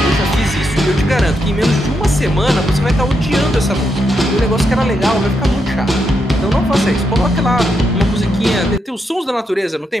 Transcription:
Already playing: fingered electric bass C#2, overdriven electric guitar C#3
0.12 fingered electric bass G1, overdriven electric guitar G2, kick
0.23 snare
0.33 fingered electric bass G1, overdriven electric guitar G2 D3, kick, crash
0.54 fingered electric bass G1, overdriven electric guitar G2 D3
0.75 fingered electric bass G1, overdriven electric guitar G2 D3, snare, open hi-hat
0.97 overdriven electric guitar G2 D3, fingered electric bass G2, kick
1.19 fingered electric bass G1, overdriven electric guitar G2 E3, kick, open hi-hat
1.40 fingered electric bass G1, overdriven electric guitar G2 E3
1.61 fingered electric bass D2, overdriven electric guitar G2 D3, snare, open hi-hat
1.83 fingered electric bass G1, overdriven electric guitar G2 D3
2.05 fingered electric bass G1, overdriven electric guitar G2 D3, kick, open hi-hat
2.25 fingered electric bass G1, overdriven electric guitar G2 D3
2.46 fingered electric bass G1, overdriven electric guitar G2 D3, snare, open hi-hat
2.68 fingered electric bass G2, overdriven electric guitar G2 D3, kick
2.89 fingered electric bass G1, overdriven electric guitar G2 E3, kick, open hi-hat
3.11 fingered electric bass G1, overdriven electric guitar G2 E3, kick
3.32 fingered electric bass B1, overdriven electric guitar G2 D3, snare, open hi-hat
3.54 fingered electric bass C2, overdriven electric guitar C3 G3, kick
3.75 fingered electric bass C2, overdriven electric guitar C3 G3, open hi-hat
3.96 fingered electric bass C2, overdriven electric guitar C3 G3
4.08 snare
4.17 fingered electric bass C2, overdriven electric guitar C3 G3, snare, open hi-hat
4.38 overdriven electric guitar C3 G3, fingered electric bass C3, kick
4.59 fingered electric bass C2, overdriven electric guitar C3 A3, kick, open hi-hat
4.81 fingered electric bass C2, overdriven electric guitar C3 A3
5.02 fingered electric bass G2, overdriven electric guitar C3 G3, snare, open hi-hat
5.23 fingered electric bass C2, overdriven electric guitar C3 G3
5.44 fingered electric bass C2, overdriven electric guitar C3 G3, kick, open hi-hat
5.66 fingered electric bass C2, overdriven electric guitar C3 G3
5.87 fingered electric bass C2, overdriven electric guitar C3 G3, snare, open hi-hat
6.09 overdriven electric guitar C3 G3, fingered electric bass C3, kick
6.29 fingered electric bass C2, overdriven electric guitar C3 A3, kick, open hi-hat
6.51 fingered electric bass C2, overdriven electric guitar C3 A3, kick
6.73 fingered electric bass G2, overdriven electric guitar C3 G3, snare, open hi-hat
6.95 fingered electric bass C2, overdriven electric guitar C3 G3
7.16 fingered electric bass A#1, overdriven electric guitar A#2 F3, kick, open hi-hat
7.37 fingered electric bass A#1, overdriven electric guitar A#2 F3
7.58 fingered electric bass A#1, overdriven electric guitar A#2 F3, snare, open hi-hat
7.79 overdriven electric guitar A#2 F3, fingered electric bass A#2, kick
8.01 fingered electric bass A#1, overdriven electric guitar A#2 G3, kick, open hi-hat
8.23 fingered electric bass A#1, overdriven electric guitar A#2 G3
8.44 fingered electric bass F2, overdriven electric guitar A#2 F3, snare, open hi-hat
8.64 fingered electric bass A#1, overdriven electric guitar A#2 F3

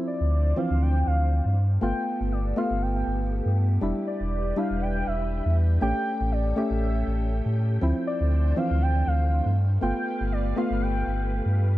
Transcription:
Already playing: synth stab F3 C4 E4, string machine D4 C5 D5
0.07 soft synth lead D5
0.21 sub bass D2
0.56 synth stab E3 F3 C4, soft synth lead F5
0.71 sub bass D2
0.82 soft synth lead G5
1.07 sub bass D2, soft synth lead F5
1.46 sub bass G2
1.57 string machine B3 G4 A4
1.81 sub bass G1, synth stab A3 B3 F4, soft synth lead G5
2.21 sub bass G1
2.32 soft synth lead D5
2.56 synth stab A3 B3 F4, soft synth lead F5
2.71 sub bass G1
2.82 soft synth lead G5
3.07 sub bass G1
3.46 sub bass G2
3.81 sub bass E1, synth stab G3 D4 E4, string machine D4 B4 G5
4.07 soft synth lead D5
4.21 sub bass E1
4.56 synth stab G3 D4 E4, soft synth lead F5
4.71 sub bass E1
4.82 soft synth lead G5
5.07 sub bass E1, soft synth lead E5
5.46 sub bass E2
5.81 sub bass A1, synth stab A3 C#4 G4, string machine C#4 A4, soft synth lead G5
6.21 sub bass A1
6.32 soft synth lead D5
6.56 synth stab A3 C#4 G4, soft synth lead E5
6.71 sub bass A1
7.07 sub bass A1
7.46 sub bass A2
7.81 sub bass D2, synth stab F3 C4 E4, string machine A3 D4 C5
8.07 soft synth lead D5
8.21 sub bass D2
8.56 synth stab E3 F3 C4, soft synth lead F5
8.71 sub bass D2
8.82 soft synth lead G5
9.07 sub bass D2, soft synth lead F5
9.46 sub bass G2
9.57 string machine A3 G4 B4 F5
9.81 sub bass G1, synth stab A3 B3 F4, soft synth lead G5
10.21 sub bass G1
10.32 soft synth lead D5
10.56 synth stab A3 B3 F4, soft synth lead F5
10.71 sub bass G1
10.82 soft synth lead G5
11.07 sub bass G1
11.46 sub bass G2

